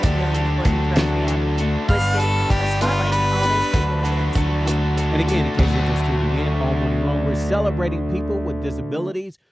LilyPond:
<<
  \new Staff \with { instrumentName = "Harmonica" } { \time 6/8 \key d \major \tempo 4. = 65 r2. | f''8 a'8 g'8 f'8 b'4~ | b'4 r2 | r2. |
r2. | }
  \new Staff \with { instrumentName = "Overdriven electric guitar" } { \time 6/8 \key d \major <d d' fis' a'>8 <d' fis' a'>8 <d d' fis' a'>8 <d' fis' a'>8 <d d' fis' a'>8 <d' fis' a'>8 | <g b d' b'>8 <b d' b'>8 <g b d' b'>8 <b d' b'>8 <g b d' b'>8 <b d' b'>8 | <d d' fis' a'>8 <d' fis' a'>8 <d d' fis' a'>8 <d' fis' a'>8 <d d' fis' a'>8 <d' fis' a'>8 | <d a d' fis'>2.~ |
<d a d' fis'>2. | }
  \new Staff \with { instrumentName = "Steel-string acoustic guitar" } { \time 6/8 \key d \major <d fis a d' fis'>4 <fis a d' fis'>8 <d fis a d' fis'>4 <a d' fis'>8 | <g, d g b d' g'>4 <g b d' g'>8 <g, d g b d' g'>4 <g b d' g'>8 | <d fis a d' fis'>4 <fis a d' fis'>8 <d fis a d' fis'>4 <a d' fis'>8 | <d fis a d' fis'>2.~ |
<d fis a d' fis'>2. | }
  \new Staff \with { instrumentName = "Picked electric bass" } { \clef bass \time 6/8 \key d \major d,4 d,2 | g,,4 g,,2 | d,4 d,2 | d,2.~ |
d,2. | }
  \new DrumStaff \with { instrumentName = "Drums" } \drummode { \time 6/8 <hh bd>8 hh8 <hh bd>8 <hh sn>8 hh8 hh8 | <hh bd>8 hh8 <hh bd>8 hh8 hh8 hh8 | <hh bd>8 hh8 <hh bd>8 hh8 hh8 hh8 | <cymc bd tomfh>4. r4. |
r4. r4. | }
>>